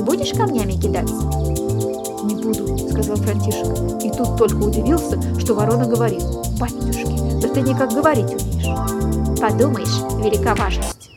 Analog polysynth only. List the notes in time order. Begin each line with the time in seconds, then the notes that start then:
Already playing: A#3 C4 D4 G4
0.81 A3 C4 E4 G4
1.55 A3 C4 E4 G4
2.77 A3 C4 D4 F4
3.50 A3 C4 D4 F4
4.72 A#3 C4 D4 F4
5.45 A#3 C4 D4 F4
6.67 A#3 C4 D4 G4
7.40 A#3 C4 D4 G4
8.62 A3 C4 E4 G4
9.36 A3 C4 E4 G4
10.57 A3 C4 D4 F4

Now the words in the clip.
будешь камнями кидаться?» «Не буду»,– сказал Франтишек. И тут только удивился, что ворона говорит. «Батюшки, да ты никак говорить умеешь». «Подумаешь, велика важность»,—